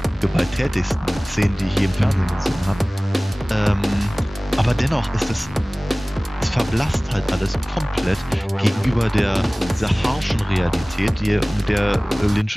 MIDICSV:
0, 0, Header, 1, 4, 480
1, 0, Start_track
1, 0, Key_signature, -2, "minor"
1, 0, Tempo, 344828
1, 61, Time_signature, 4, 2, 24, 8
1, 17283, End_track
2, 0, Start_track
2, 0, Title_t, "Wobble bass"
2, 0, Program_c, 0, 39
2, 11581, Note_on_c, 0, 43, 98
2, 12282, Note_off_c, 0, 43, 0
2, 12781, Note_on_c, 0, 34, 99
2, 13482, Note_off_c, 0, 34, 0
2, 17283, End_track
3, 0, Start_track
3, 0, Title_t, "Detuned saw bass"
3, 0, Program_c, 1, 39
3, 61, Note_on_c, 1, 31, 101
3, 1439, Note_off_c, 1, 31, 0
3, 1439, Note_on_c, 1, 29, 101
3, 1746, Note_off_c, 1, 29, 0
3, 1746, Note_on_c, 1, 27, 101
3, 1962, Note_off_c, 1, 27, 0
3, 1981, Note_on_c, 1, 31, 99
3, 3318, Note_off_c, 1, 31, 0
3, 3318, Note_on_c, 1, 30, 99
3, 3694, Note_off_c, 1, 30, 0
3, 3694, Note_on_c, 1, 29, 99
3, 3882, Note_off_c, 1, 29, 0
3, 3902, Note_on_c, 1, 43, 99
3, 4602, Note_off_c, 1, 43, 0
3, 4622, Note_on_c, 1, 31, 96
3, 5802, Note_off_c, 1, 31, 0
3, 5822, Note_on_c, 1, 31, 99
3, 7723, Note_off_c, 1, 31, 0
3, 7741, Note_on_c, 1, 31, 100
3, 9120, Note_off_c, 1, 31, 0
3, 9120, Note_on_c, 1, 29, 100
3, 9426, Note_off_c, 1, 29, 0
3, 9426, Note_on_c, 1, 27, 100
3, 9642, Note_off_c, 1, 27, 0
3, 9662, Note_on_c, 1, 31, 100
3, 10998, Note_off_c, 1, 31, 0
3, 10998, Note_on_c, 1, 30, 100
3, 11374, Note_off_c, 1, 30, 0
3, 11374, Note_on_c, 1, 29, 100
3, 11562, Note_off_c, 1, 29, 0
3, 12302, Note_on_c, 1, 31, 99
3, 12762, Note_off_c, 1, 31, 0
3, 13501, Note_on_c, 1, 31, 98
3, 14838, Note_off_c, 1, 31, 0
3, 14838, Note_on_c, 1, 30, 98
3, 15214, Note_off_c, 1, 30, 0
3, 15214, Note_on_c, 1, 29, 98
3, 15402, Note_off_c, 1, 29, 0
3, 15421, Note_on_c, 1, 31, 98
3, 16758, Note_off_c, 1, 31, 0
3, 16758, Note_on_c, 1, 30, 98
3, 17133, Note_off_c, 1, 30, 0
3, 17133, Note_on_c, 1, 29, 98
3, 17283, Note_off_c, 1, 29, 0
3, 17283, End_track
4, 0, Start_track
4, 0, Title_t, "Drums"
4, 61, Note_on_c, 9, 36, 126
4, 61, Note_on_c, 9, 42, 99
4, 200, Note_off_c, 9, 36, 0
4, 200, Note_off_c, 9, 42, 0
4, 301, Note_on_c, 9, 42, 72
4, 440, Note_off_c, 9, 42, 0
4, 541, Note_on_c, 9, 38, 126
4, 541, Note_on_c, 9, 42, 98
4, 680, Note_off_c, 9, 38, 0
4, 680, Note_off_c, 9, 42, 0
4, 781, Note_on_c, 9, 42, 72
4, 901, Note_on_c, 9, 36, 64
4, 920, Note_off_c, 9, 42, 0
4, 1021, Note_on_c, 9, 42, 98
4, 1040, Note_off_c, 9, 36, 0
4, 1160, Note_off_c, 9, 42, 0
4, 1261, Note_on_c, 9, 36, 114
4, 1261, Note_on_c, 9, 42, 70
4, 1400, Note_off_c, 9, 36, 0
4, 1400, Note_off_c, 9, 42, 0
4, 1501, Note_on_c, 9, 38, 126
4, 1501, Note_on_c, 9, 42, 96
4, 1621, Note_on_c, 9, 36, 109
4, 1640, Note_off_c, 9, 38, 0
4, 1640, Note_off_c, 9, 42, 0
4, 1741, Note_on_c, 9, 46, 78
4, 1760, Note_off_c, 9, 36, 0
4, 1880, Note_off_c, 9, 46, 0
4, 1981, Note_on_c, 9, 36, 127
4, 1981, Note_on_c, 9, 42, 96
4, 2120, Note_off_c, 9, 42, 0
4, 2121, Note_off_c, 9, 36, 0
4, 2221, Note_on_c, 9, 42, 70
4, 2361, Note_off_c, 9, 42, 0
4, 2462, Note_on_c, 9, 38, 126
4, 2462, Note_on_c, 9, 42, 98
4, 2601, Note_off_c, 9, 38, 0
4, 2601, Note_off_c, 9, 42, 0
4, 2701, Note_on_c, 9, 42, 71
4, 2821, Note_on_c, 9, 36, 114
4, 2841, Note_off_c, 9, 42, 0
4, 2942, Note_on_c, 9, 42, 95
4, 2961, Note_off_c, 9, 36, 0
4, 3081, Note_off_c, 9, 42, 0
4, 3182, Note_on_c, 9, 42, 68
4, 3321, Note_off_c, 9, 42, 0
4, 3422, Note_on_c, 9, 38, 127
4, 3422, Note_on_c, 9, 42, 94
4, 3541, Note_on_c, 9, 36, 65
4, 3561, Note_off_c, 9, 38, 0
4, 3561, Note_off_c, 9, 42, 0
4, 3662, Note_on_c, 9, 46, 79
4, 3681, Note_off_c, 9, 36, 0
4, 3801, Note_off_c, 9, 46, 0
4, 3901, Note_on_c, 9, 36, 127
4, 3901, Note_on_c, 9, 42, 91
4, 4041, Note_off_c, 9, 36, 0
4, 4041, Note_off_c, 9, 42, 0
4, 4141, Note_on_c, 9, 42, 66
4, 4281, Note_off_c, 9, 42, 0
4, 4381, Note_on_c, 9, 38, 125
4, 4381, Note_on_c, 9, 42, 93
4, 4521, Note_off_c, 9, 38, 0
4, 4521, Note_off_c, 9, 42, 0
4, 4622, Note_on_c, 9, 42, 69
4, 4741, Note_on_c, 9, 36, 64
4, 4761, Note_off_c, 9, 42, 0
4, 4862, Note_on_c, 9, 42, 91
4, 4881, Note_off_c, 9, 36, 0
4, 5001, Note_off_c, 9, 42, 0
4, 5101, Note_on_c, 9, 36, 109
4, 5101, Note_on_c, 9, 42, 65
4, 5240, Note_off_c, 9, 42, 0
4, 5241, Note_off_c, 9, 36, 0
4, 5341, Note_on_c, 9, 38, 127
4, 5341, Note_on_c, 9, 42, 92
4, 5462, Note_on_c, 9, 36, 107
4, 5480, Note_off_c, 9, 38, 0
4, 5480, Note_off_c, 9, 42, 0
4, 5581, Note_on_c, 9, 46, 78
4, 5601, Note_off_c, 9, 36, 0
4, 5720, Note_off_c, 9, 46, 0
4, 5821, Note_on_c, 9, 36, 124
4, 5821, Note_on_c, 9, 42, 91
4, 5960, Note_off_c, 9, 42, 0
4, 5961, Note_off_c, 9, 36, 0
4, 6061, Note_on_c, 9, 42, 68
4, 6201, Note_off_c, 9, 42, 0
4, 6301, Note_on_c, 9, 38, 117
4, 6301, Note_on_c, 9, 42, 88
4, 6441, Note_off_c, 9, 38, 0
4, 6441, Note_off_c, 9, 42, 0
4, 6542, Note_on_c, 9, 42, 65
4, 6662, Note_on_c, 9, 36, 106
4, 6681, Note_off_c, 9, 42, 0
4, 6781, Note_on_c, 9, 42, 91
4, 6801, Note_off_c, 9, 36, 0
4, 6920, Note_off_c, 9, 42, 0
4, 7021, Note_on_c, 9, 42, 63
4, 7161, Note_off_c, 9, 42, 0
4, 7261, Note_on_c, 9, 38, 123
4, 7261, Note_on_c, 9, 42, 90
4, 7381, Note_on_c, 9, 36, 60
4, 7400, Note_off_c, 9, 38, 0
4, 7400, Note_off_c, 9, 42, 0
4, 7501, Note_on_c, 9, 46, 78
4, 7521, Note_off_c, 9, 36, 0
4, 7640, Note_off_c, 9, 46, 0
4, 7741, Note_on_c, 9, 42, 91
4, 7742, Note_on_c, 9, 36, 118
4, 7880, Note_off_c, 9, 42, 0
4, 7881, Note_off_c, 9, 36, 0
4, 7982, Note_on_c, 9, 42, 65
4, 8121, Note_off_c, 9, 42, 0
4, 8221, Note_on_c, 9, 38, 113
4, 8221, Note_on_c, 9, 42, 88
4, 8361, Note_off_c, 9, 38, 0
4, 8361, Note_off_c, 9, 42, 0
4, 8462, Note_on_c, 9, 42, 67
4, 8582, Note_on_c, 9, 36, 60
4, 8601, Note_off_c, 9, 42, 0
4, 8702, Note_on_c, 9, 42, 87
4, 8721, Note_off_c, 9, 36, 0
4, 8841, Note_off_c, 9, 42, 0
4, 8942, Note_on_c, 9, 36, 103
4, 8942, Note_on_c, 9, 42, 61
4, 9081, Note_off_c, 9, 36, 0
4, 9081, Note_off_c, 9, 42, 0
4, 9181, Note_on_c, 9, 38, 118
4, 9181, Note_on_c, 9, 42, 93
4, 9301, Note_on_c, 9, 36, 103
4, 9321, Note_off_c, 9, 38, 0
4, 9321, Note_off_c, 9, 42, 0
4, 9421, Note_on_c, 9, 46, 85
4, 9441, Note_off_c, 9, 36, 0
4, 9561, Note_off_c, 9, 46, 0
4, 9661, Note_on_c, 9, 36, 116
4, 9661, Note_on_c, 9, 42, 91
4, 9801, Note_off_c, 9, 36, 0
4, 9801, Note_off_c, 9, 42, 0
4, 9902, Note_on_c, 9, 42, 67
4, 10041, Note_off_c, 9, 42, 0
4, 10141, Note_on_c, 9, 38, 112
4, 10141, Note_on_c, 9, 42, 92
4, 10280, Note_off_c, 9, 38, 0
4, 10280, Note_off_c, 9, 42, 0
4, 10382, Note_on_c, 9, 42, 66
4, 10501, Note_on_c, 9, 36, 102
4, 10521, Note_off_c, 9, 42, 0
4, 10621, Note_on_c, 9, 42, 91
4, 10641, Note_off_c, 9, 36, 0
4, 10760, Note_off_c, 9, 42, 0
4, 10861, Note_on_c, 9, 42, 64
4, 11001, Note_off_c, 9, 42, 0
4, 11101, Note_on_c, 9, 38, 113
4, 11101, Note_on_c, 9, 42, 89
4, 11221, Note_on_c, 9, 36, 58
4, 11241, Note_off_c, 9, 38, 0
4, 11241, Note_off_c, 9, 42, 0
4, 11342, Note_on_c, 9, 46, 85
4, 11361, Note_off_c, 9, 36, 0
4, 11481, Note_off_c, 9, 46, 0
4, 11581, Note_on_c, 9, 36, 119
4, 11582, Note_on_c, 9, 42, 95
4, 11702, Note_off_c, 9, 42, 0
4, 11702, Note_on_c, 9, 42, 38
4, 11720, Note_off_c, 9, 36, 0
4, 11822, Note_off_c, 9, 42, 0
4, 11822, Note_on_c, 9, 42, 69
4, 11961, Note_off_c, 9, 42, 0
4, 12062, Note_on_c, 9, 38, 116
4, 12062, Note_on_c, 9, 42, 97
4, 12201, Note_off_c, 9, 38, 0
4, 12201, Note_off_c, 9, 42, 0
4, 12302, Note_on_c, 9, 42, 68
4, 12421, Note_on_c, 9, 36, 60
4, 12441, Note_off_c, 9, 42, 0
4, 12542, Note_on_c, 9, 42, 96
4, 12561, Note_off_c, 9, 36, 0
4, 12662, Note_off_c, 9, 42, 0
4, 12662, Note_on_c, 9, 42, 38
4, 12781, Note_off_c, 9, 42, 0
4, 12781, Note_on_c, 9, 36, 105
4, 12781, Note_on_c, 9, 42, 65
4, 12920, Note_off_c, 9, 36, 0
4, 12921, Note_off_c, 9, 42, 0
4, 13021, Note_on_c, 9, 38, 62
4, 13021, Note_on_c, 9, 42, 95
4, 13141, Note_off_c, 9, 38, 0
4, 13141, Note_on_c, 9, 36, 100
4, 13141, Note_on_c, 9, 38, 65
4, 13160, Note_off_c, 9, 42, 0
4, 13261, Note_on_c, 9, 46, 83
4, 13280, Note_off_c, 9, 36, 0
4, 13280, Note_off_c, 9, 38, 0
4, 13381, Note_on_c, 9, 38, 85
4, 13381, Note_on_c, 9, 42, 38
4, 13400, Note_off_c, 9, 46, 0
4, 13501, Note_off_c, 9, 42, 0
4, 13501, Note_on_c, 9, 36, 122
4, 13501, Note_on_c, 9, 42, 97
4, 13501, Note_on_c, 9, 49, 77
4, 13520, Note_off_c, 9, 38, 0
4, 13640, Note_off_c, 9, 36, 0
4, 13640, Note_off_c, 9, 42, 0
4, 13640, Note_off_c, 9, 49, 0
4, 13741, Note_on_c, 9, 42, 73
4, 13881, Note_off_c, 9, 42, 0
4, 13981, Note_on_c, 9, 38, 117
4, 13981, Note_on_c, 9, 42, 96
4, 14120, Note_off_c, 9, 38, 0
4, 14120, Note_off_c, 9, 42, 0
4, 14221, Note_on_c, 9, 42, 72
4, 14341, Note_on_c, 9, 36, 109
4, 14360, Note_off_c, 9, 42, 0
4, 14461, Note_on_c, 9, 42, 97
4, 14480, Note_off_c, 9, 36, 0
4, 14600, Note_off_c, 9, 42, 0
4, 14701, Note_on_c, 9, 42, 67
4, 14841, Note_off_c, 9, 42, 0
4, 14941, Note_on_c, 9, 38, 122
4, 14941, Note_on_c, 9, 42, 100
4, 15061, Note_on_c, 9, 36, 62
4, 15080, Note_off_c, 9, 38, 0
4, 15080, Note_off_c, 9, 42, 0
4, 15181, Note_on_c, 9, 46, 78
4, 15200, Note_off_c, 9, 36, 0
4, 15320, Note_off_c, 9, 46, 0
4, 15421, Note_on_c, 9, 36, 127
4, 15421, Note_on_c, 9, 42, 99
4, 15560, Note_off_c, 9, 42, 0
4, 15561, Note_off_c, 9, 36, 0
4, 15661, Note_on_c, 9, 42, 72
4, 15800, Note_off_c, 9, 42, 0
4, 15901, Note_on_c, 9, 38, 123
4, 15901, Note_on_c, 9, 42, 99
4, 16040, Note_off_c, 9, 38, 0
4, 16040, Note_off_c, 9, 42, 0
4, 16141, Note_on_c, 9, 42, 73
4, 16261, Note_on_c, 9, 36, 67
4, 16280, Note_off_c, 9, 42, 0
4, 16381, Note_on_c, 9, 42, 100
4, 16401, Note_off_c, 9, 36, 0
4, 16520, Note_off_c, 9, 42, 0
4, 16621, Note_on_c, 9, 36, 115
4, 16621, Note_on_c, 9, 42, 69
4, 16760, Note_off_c, 9, 36, 0
4, 16760, Note_off_c, 9, 42, 0
4, 16862, Note_on_c, 9, 38, 126
4, 16862, Note_on_c, 9, 42, 100
4, 16981, Note_on_c, 9, 36, 107
4, 17001, Note_off_c, 9, 38, 0
4, 17001, Note_off_c, 9, 42, 0
4, 17101, Note_on_c, 9, 46, 78
4, 17120, Note_off_c, 9, 36, 0
4, 17240, Note_off_c, 9, 46, 0
4, 17283, End_track
0, 0, End_of_file